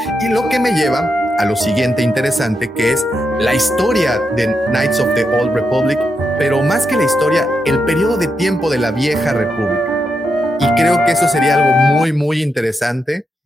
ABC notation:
X:1
M:4/4
L:1/16
Q:1/4=80
K:Gm
V:1 name="Flute"
g4 f4 e4 z2 B2 | c6 ^c2 d4 e4 | d4 c4 B4 z4 | d6 e2 f4 g4 |]
V:2 name="Grand piano"
C,, G E G E G E G G,, G E G E G E G | D,, ^F E F E F E F A,, F E F E F E F | G,,, G D G D G D G D,, G D G D G D G | B,,, F d F D d F D B,,, G d G D d G D |]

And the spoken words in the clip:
Y lo que me lleva a lo siguiente interesante, que es la historia de Knights of the Old Republic, pero más que la historia, el periodo de tiempo de la vieja república. Y creo que eso sería algo muy, muy interesante